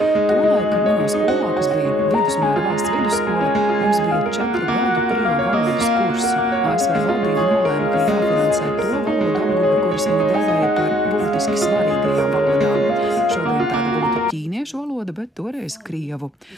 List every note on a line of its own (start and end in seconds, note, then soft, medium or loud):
0.00 0.14 D#4 medium
0.00 1.31 D#5 loud
0.15 0.23 G#3 medium
0.29 0.43 F#4 medium
0.43 0.57 G#3 medium
0.57 0.66 G#4 medium
0.72 0.85 G#3 medium
0.86 0.99 C#5 medium
1.00 1.08 G#3 medium
1.14 1.28 D#4 medium
1.28 1.41 F#4 loud
1.28 1.59 C5 loud
1.42 1.55 F#4 medium
1.57 1.65 F#4 medium
1.57 2.15 C#5 loud
1.71 1.84 F#4 medium
1.85 1.93 G#3 medium
1.99 2.12 G#3 medium
2.13 2.27 G#3 medium
2.13 2.44 A#5 loud
2.27 2.41 C#4 medium
2.42 2.50 G#3 medium
2.42 2.72 G#5 loud
2.56 2.69 F4 medium
2.70 2.83 G#3 medium
2.70 3.26 A#5 loud
2.84 2.92 G#4 medium
2.99 3.12 G#3 medium
3.12 3.26 A#4 medium
3.27 3.35 G#3 medium
3.27 4.13 G#5 loud
3.41 3.54 C#4 medium
3.55 3.63 G#3 loud
3.69 3.82 F4 medium
3.83 3.97 G#3 medium
3.97 4.11 G#4 medium
4.11 4.25 G#3 medium
4.11 4.41 F5 medium
4.26 4.39 A#4 medium
4.40 4.53 A#3 medium
4.40 5.26 F#5 loud
4.54 4.67 F4 medium
4.68 4.76 A#3 loud
4.82 4.96 F#4 medium
4.97 5.10 A#3 medium
5.11 5.19 A#4 medium
5.25 5.38 A#3 medium
5.25 5.55 F5 medium
5.39 5.52 C#5 medium
5.53 5.61 A#3 medium
5.53 5.83 D#5 medium
5.67 5.80 F4 medium
5.81 5.89 A#3 loud
5.81 6.11 F5 loud
5.95 6.09 F#4 medium
6.09 6.23 A#3 medium
6.09 6.68 F#5 loud
6.24 6.37 A#4 medium
6.38 6.51 A#3 medium
6.52 6.65 C#5 medium
6.66 6.80 G#3 medium
6.66 7.22 F5 loud
6.80 6.94 C#4 medium
6.95 7.03 G#3 medium
7.09 7.22 F4 medium
7.22 7.36 G#3 medium
7.22 7.80 C#5 loud
7.37 7.45 G#4 medium
7.51 7.64 G#3 medium
7.65 7.79 A#4 medium
7.79 7.87 G#3 medium
7.79 8.09 F5 loud
7.93 8.07 C#4 medium
8.08 8.16 G#3 loud
8.08 8.64 D#5 medium
8.22 8.35 F4 medium
8.36 8.49 G#3 medium
8.50 8.64 G#4 medium
8.64 8.78 G#3 medium
8.78 8.92 A#4 medium
8.92 9.06 G#3 medium
8.92 10.36 C#5 loud
9.07 9.20 D#4 medium
9.21 9.29 G#3 medium
9.35 9.48 F#4 medium
9.49 9.63 G#3 medium
9.63 9.71 G#4 medium
9.77 9.91 G#3 medium
9.91 10.05 C#5 medium
10.06 10.14 G#3 medium
10.20 10.32 D#4 medium
10.34 10.42 D#4 medium
10.34 10.64 G#5 loud
10.48 10.56 D#5 medium
10.62 10.70 G#3 medium
10.62 11.21 F#5 loud
10.77 10.90 F#4 loud
10.91 11.04 G#3 medium
11.05 11.18 G#3 medium
11.19 11.33 G#3 medium
11.19 11.49 F5 loud
11.33 11.47 C#4 medium
11.48 11.55 G#3 medium
11.48 12.06 D#5 loud
11.62 11.75 F4 medium
11.76 11.89 G#3 medium
11.90 11.98 G#4 medium
12.04 12.18 G#3 medium
12.04 12.32 C#5 medium
12.18 12.32 A#4 medium
12.32 12.40 G#3 medium
12.32 12.91 C#5 loud
12.47 12.60 C#4 medium
12.60 12.69 G#3 loud
12.75 12.88 F4 medium
12.89 13.02 G#3 medium
12.89 13.48 F5 loud
13.03 13.16 G#4 medium
13.17 13.30 G#3 medium
13.31 13.45 A#4 medium
13.45 13.59 A#3 medium
13.45 14.04 F#5 loud
13.60 13.73 F4 medium
13.74 13.82 A#3 loud
13.88 14.01 F#4 medium
14.02 14.15 A#3 medium
14.02 14.30 A#5 loud
14.16 14.24 A#4 medium